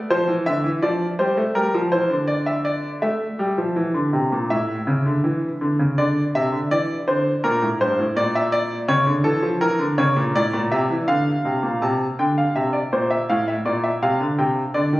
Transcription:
0.10 F3 C5
0.28 E3
0.46 D3 E5
0.64 E3
0.82 F3 D5
1.19 G3 C5
1.37 A3
1.55 G3 A#4
1.74 F3
1.92 E3 C5
2.10 D3
2.27 D5
2.46 E5
2.65 D5
3.02 A3 E5
3.39 G3
3.58 F3
3.76 E3
3.94 D3
4.13 C3
4.32 A#2
4.50 A2 E5
4.87 C#3
5.06 D3
5.24 E3
5.61 D3
5.79 C#3
5.98 D3 D5
6.35 C3 E5
6.52 D3
6.71 E3 D5
7.08 D3 C5
7.44 A#2 A#4
7.62 A2
7.81 G2 C5
7.99 A2
8.16 A#2 D5
8.35 E5
8.52 D5
8.88 C#3 C#5
9.06 D3
9.24 E3 A4
9.42 F3
9.61 E3 A#4
9.79 D3
9.98 C#3 C#5
10.16 A#2
10.36 A2 D5
10.53 A#2
10.71 C3 E5
10.90 E3
11.08 D3 F5
11.45 C3
11.63 A#2
11.82 C3 A5
12.19 D3 G5
12.38 F5
12.56 C3 E5
12.73 D5
12.93 A#2 C5
13.11 E5
13.30 A2 F5
13.48 E5
13.65 A#2 D5
13.84 E5
14.02 C3 F5
14.20 D3
14.38 C3 G5
14.74 D3 D5
14.93 D#3

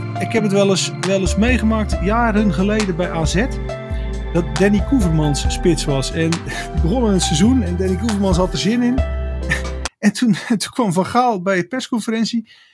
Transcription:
Already playing: A2 C3 F3 A3 D4 F4 D5 E5 C6
0.15 C4 F5, closed hi-hat
0.38 D3
0.60 closed hi-hat
0.82 F4, closed hi-hat
1.04 clap, closed hi-hat
1.26 D2 D5, kick, closed hi-hat
1.48 D2 F4, kick, closed hi-hat
1.70 C4
1.92 A1 G3 A3 C4 G4 C5 E5 A5, kick, closed hi-hat
2.36 A4 C5, closed hi-hat
2.58 closed hi-hat
2.80 G4, clap, closed hi-hat
3.02 A4 D5, closed hi-hat
3.24 A1, kick, closed hi-hat
3.69 E5, closed hi-hat
3.91 A1
4.13 closed hi-hat
4.35 A4, closed hi-hat
4.57 G5, clap, closed hi-hat
4.79 A1 E5, kick, closed hi-hat
5.01 A1 A4 E5, kick, closed hi-hat
5.23 C4 G5
5.45 E1 B2 E3 B3 B4 G5, kick, closed hi-hat
5.89 G4 E5, closed hi-hat
6.11 G2, closed hi-hat
6.33 E3, clap, closed hi-hat
6.44 E1
6.55 G4 F5, closed hi-hat
6.77 B1, kick, closed hi-hat
7.21 A4 G5, closed hi-hat
7.43 E2
7.66 closed hi-hat
7.87 G4, closed hi-hat
8.10 clap, closed hi-hat
8.32 E1 E5, kick, closed hi-hat
8.54 G4
8.76 B3
8.98 C2 C3 G3 C4 E4 G4 C5 E5 B5, kick, closed hi-hat
9.41 E4 C5, closed hi-hat
9.64 cross-stick, closed hi-hat

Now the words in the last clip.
ik heb het wel eens, wel eens meegemaakt, jaren geleden bij AZ. Dat Danny Koevermans spits was. En die begon het seizoen en Danny Koevermans had er zin in. En toen, toen kwam Van Gaal bij de persconferentie.